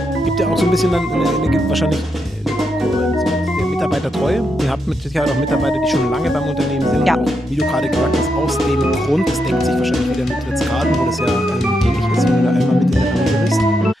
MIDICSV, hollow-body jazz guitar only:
0, 0, Header, 1, 2, 480
1, 0, Start_track
1, 0, Key_signature, 5, "major"
1, 0, Tempo, 333890
1, 1315, Time_signature, 4, 2, 24, 8
1, 10932, Key_signature, 4, "major"
1, 20040, End_track
2, 0, Start_track
2, 0, Title_t, "Hollow-body jazz guitar"
2, 0, Program_c, 0, 26
2, 661, Note_on_c, 0, 56, 56
2, 668, Note_on_c, 0, 59, 51
2, 676, Note_on_c, 0, 64, 54
2, 821, Note_off_c, 0, 56, 0
2, 825, Note_off_c, 0, 59, 0
2, 829, Note_off_c, 0, 64, 0
2, 1624, Note_on_c, 0, 58, 52
2, 1637, Note_on_c, 0, 61, 51
2, 1639, Note_on_c, 0, 68, 58
2, 1646, Note_on_c, 0, 72, 54
2, 2069, Note_off_c, 0, 58, 0
2, 2076, Note_off_c, 0, 61, 0
2, 2077, Note_off_c, 0, 68, 0
2, 2080, Note_off_c, 0, 72, 0
2, 2096, Note_on_c, 0, 55, 56
2, 2104, Note_on_c, 0, 61, 55
2, 2723, Note_off_c, 0, 55, 0
2, 2727, Note_off_c, 0, 61, 0
2, 4025, Note_on_c, 0, 56, 45
2, 4029, Note_on_c, 0, 59, 46
2, 4031, Note_on_c, 0, 66, 52
2, 4038, Note_on_c, 0, 70, 48
2, 4649, Note_off_c, 0, 56, 0
2, 4651, Note_off_c, 0, 59, 0
2, 4652, Note_off_c, 0, 66, 0
2, 4655, Note_off_c, 0, 70, 0
2, 5941, Note_on_c, 0, 54, 60
2, 5951, Note_on_c, 0, 58, 61
2, 5957, Note_on_c, 0, 64, 62
2, 5958, Note_on_c, 0, 68, 65
2, 6569, Note_off_c, 0, 54, 0
2, 6573, Note_off_c, 0, 58, 0
2, 6576, Note_off_c, 0, 64, 0
2, 6577, Note_off_c, 0, 68, 0
2, 7868, Note_on_c, 0, 51, 47
2, 7875, Note_on_c, 0, 58, 57
2, 7883, Note_on_c, 0, 61, 66
2, 8032, Note_off_c, 0, 51, 0
2, 8035, Note_off_c, 0, 58, 0
2, 8039, Note_off_c, 0, 61, 0
2, 9800, Note_on_c, 0, 54, 47
2, 9803, Note_on_c, 0, 57, 48
2, 9813, Note_on_c, 0, 63, 49
2, 10421, Note_off_c, 0, 54, 0
2, 10423, Note_off_c, 0, 57, 0
2, 10428, Note_off_c, 0, 63, 0
2, 11421, Note_on_c, 0, 52, 53
2, 11426, Note_on_c, 0, 56, 54
2, 11433, Note_on_c, 0, 66, 56
2, 11435, Note_on_c, 0, 63, 58
2, 11683, Note_off_c, 0, 52, 0
2, 11685, Note_off_c, 0, 56, 0
2, 11689, Note_off_c, 0, 66, 0
2, 11690, Note_off_c, 0, 63, 0
2, 12671, Note_on_c, 0, 54, 52
2, 12678, Note_on_c, 0, 60, 55
2, 12690, Note_on_c, 0, 64, 57
2, 12834, Note_off_c, 0, 54, 0
2, 12838, Note_off_c, 0, 60, 0
2, 12844, Note_off_c, 0, 64, 0
2, 13626, Note_on_c, 0, 54, 61
2, 13649, Note_on_c, 0, 64, 76
2, 14252, Note_off_c, 0, 54, 0
2, 14264, Note_off_c, 0, 64, 0
2, 15551, Note_on_c, 0, 52, 58
2, 15565, Note_on_c, 0, 59, 61
2, 15571, Note_on_c, 0, 63, 66
2, 15712, Note_off_c, 0, 52, 0
2, 15719, Note_off_c, 0, 59, 0
2, 15722, Note_off_c, 0, 63, 0
2, 17475, Note_on_c, 0, 53, 61
2, 17486, Note_on_c, 0, 59, 60
2, 17491, Note_on_c, 0, 61, 69
2, 18093, Note_off_c, 0, 53, 0
2, 18098, Note_off_c, 0, 59, 0
2, 18100, Note_off_c, 0, 61, 0
2, 19846, Note_on_c, 0, 54, 57
2, 19858, Note_on_c, 0, 57, 59
2, 19862, Note_on_c, 0, 64, 67
2, 20040, Note_off_c, 0, 54, 0
2, 20040, Note_off_c, 0, 57, 0
2, 20040, Note_off_c, 0, 64, 0
2, 20040, End_track
0, 0, End_of_file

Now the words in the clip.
Gibt ja auch so ein bisschen dann eine, eine, wahrscheinlich eine Kohärenz mit der Mitarbeitertreue. Ihr habt mit Sicherheit auch Mitarbeiter, die schon lange beim Unternehmen sind ja. und auch, wie du gerade gesagt hast, aus dem Grund, das deckt sich wahrscheinlich wieder mit Ritz-Carlton, wo das ja ähm, ähnlich ist, wenn du da einmal mit in der Familie bist.